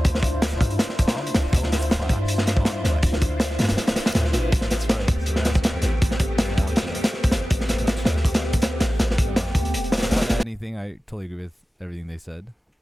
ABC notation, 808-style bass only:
X:1
M:4/4
L:1/16
Q:"Swing 16ths" 1/4=161
K:Dm
V:1 name="808-style bass" clef=bass
D,,6 G,,2 z6 C,,2 | D,,6 G,,8 D,,2 | D,,6 G,,2 z4 D,,2 A,,,2 | A,,,6 D,,8 A,,,2 |
A,,,6 D,,2 z6 G,,,2 | A,,,6 D,,8 A,,,2 | A,,,6 D,,2 E,,,4 E,,,2 E,,, z |]